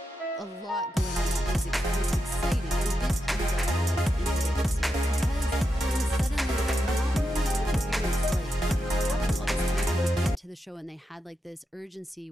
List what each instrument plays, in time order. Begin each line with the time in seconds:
0.19 soft synth lead E5
0.68 soft synth lead A#5
0.97 sub bass F1, supersaw synth F3 F4 G#4 D#5 G5, kick, closed hi-hat, crash
1.16 sub bass F1, supersaw synth F3 F4 G#4 D#5 A#5, closed hi-hat
1.26 closed hi-hat
1.31 closed hi-hat
1.35 closed hi-hat
1.46 sub bass F1, supersaw synth F3 F4 G#4 D#5 G#5
1.55 kick, closed hi-hat
1.58 closed hi-hat
1.61 closed hi-hat
1.74 clap, closed hi-hat
1.84 sub bass F1, supersaw synth F3 F4 G#4 D#5 G5
1.94 closed hi-hat
2.04 closed hi-hat
2.08 closed hi-hat
2.13 sub bass F1, supersaw synth F3 F4 G#4 D#5 A#5, kick, closed hi-hat
2.32 closed hi-hat
2.42 sub bass F1, supersaw synth F3 F4 G#4 D#5 F5
2.52 sub bass F1, kick, closed hi-hat
2.71 sub bass F1, supersaw synth F3 F4 G#4 D#5 A#5, closed hi-hat
2.81 closed hi-hat
2.86 closed hi-hat
2.90 closed hi-hat
3.01 sub bass F1, supersaw synth F3 F4 G#4 D#5 G#5
3.10 kick, closed hi-hat
3.13 closed hi-hat
3.16 closed hi-hat
3.29 clap, closed hi-hat
3.39 sub bass F1, supersaw synth F3 F4 G#4 D#5 G5
3.48 closed hi-hat
3.59 clap, closed hi-hat
3.63 closed hi-hat
3.68 sub bass F2, supersaw synth F3 F4 G#4 D#5 A#5, closed hi-hat
3.87 closed hi-hat
3.97 sub bass F2, supersaw synth F3 F4 G#4 D#5 F5
4.06 sub bass C#2, supersaw synth C#4 G#4 A#4 D#5, kick, closed hi-hat
4.26 sub bass C#2, supersaw synth C#4 G#4 A#4 D#5 A#5, closed hi-hat
4.36 closed hi-hat
4.41 closed hi-hat
4.45 closed hi-hat
4.55 sub bass C#2, supersaw synth C#4 G#4 A#4 D#5 G#5
4.64 kick, closed hi-hat
4.68 closed hi-hat
4.71 closed hi-hat
4.84 clap, closed hi-hat
4.94 sub bass C#2, supersaw synth C#4 G#4 A#4 D#5 F5
5.03 closed hi-hat
5.13 closed hi-hat
5.18 closed hi-hat
5.23 sub bass C#2, supersaw synth C#4 G#4 A#4 D#5 A#5, kick, closed hi-hat
5.42 closed hi-hat
5.52 sub bass C#2, supersaw synth C#4 G#4 A#4 D#5 F5
5.61 sub bass C2, kick, closed hi-hat
5.81 sub bass C2, supersaw synth C4 G4 A#4 C#5 A#5, closed hi-hat
5.91 closed hi-hat
5.95 closed hi-hat
6.00 closed hi-hat
6.10 sub bass C2, supersaw synth C4 G4 A#4 C#5 G5
6.19 kick, closed hi-hat
6.23 closed hi-hat
6.26 closed hi-hat
6.39 clap, closed hi-hat
6.49 sub bass C2, supersaw synth C4 G4 A#4 C#5 E5
6.58 sub bass C2, supersaw synth C4 G4 A#4 C#5 E5, closed hi-hat
6.68 sub bass C2, supersaw synth C4 G4 A#4 C#5 E5, clap, closed hi-hat
6.73 closed hi-hat
6.77 closed hi-hat
6.88 sub bass C2, supersaw synth C4 G4 A#4 C#5 G5
6.97 closed hi-hat
7.14 sub bass F1, grand piano F3 G#3 C4 D#4, supersaw synth F3 F4 G#4 D#5 G5, soft synth lead D#5, kick, closed hi-hat
7.18 grand piano G#4
7.35 sub bass F1, supersaw synth F3 F4 G#4 D#5 A#5, closed hi-hat
7.46 soft synth lead G5, closed hi-hat
7.50 closed hi-hat
7.55 closed hi-hat
7.65 sub bass F1, supersaw synth F3 F4 G#4 D#5 G#5
7.72 grand piano F3 G#3 C4 D#4, soft synth lead G#5, kick, closed hi-hat
7.76 grand piano A#4, closed hi-hat
7.81 closed hi-hat
7.93 clap, closed hi-hat
8.04 sub bass F1, supersaw synth F3 F4 G#4 D#5 G5
8.13 closed hi-hat
8.23 soft synth lead D#5, closed hi-hat
8.28 closed hi-hat
8.32 sub bass F1, supersaw synth F3 F4 G#4 D#5 A#5, kick, closed hi-hat
8.52 closed hi-hat
8.62 sub bass F1, supersaw synth F3 F4 G#4 D#5 F5
8.69 sub bass F1, grand piano F3 G#3 C4 D#4 G#4, supersaw synth F3 F4 G#4 D#5 G5, kick, closed hi-hat
8.81 soft synth lead C5
8.90 sub bass F1, supersaw synth F3 F4 G#4 D#5 A#5, closed hi-hat
9.01 closed hi-hat
9.05 closed hi-hat
9.10 soft synth lead D#5, closed hi-hat
9.20 sub bass F1, supersaw synth F3 F4 G#4 D#5 G#5
9.28 grand piano F3 G#3 C4 D#4 G#4, kick, closed hi-hat
9.32 closed hi-hat
9.35 closed hi-hat
9.48 soft synth lead C5, clap, closed hi-hat
9.59 sub bass F1, supersaw synth F3 F4 G#4 D#5 G5
9.68 closed hi-hat
9.78 clap, closed hi-hat
9.83 closed hi-hat
9.87 sub bass F2, supersaw synth F3 F4 G#4 D#5 A#5, closed hi-hat
9.97 soft synth lead C5
10.06 closed hi-hat
10.17 sub bass F2, supersaw synth F3 F4 G#4 D#5 F5
10.24 sub bass C#2, grand piano F3 A#3 C#4 D#4, supersaw synth C#4 A#4 D#5, soft synth lead F5, kick, closed hi-hat
10.28 grand piano G#4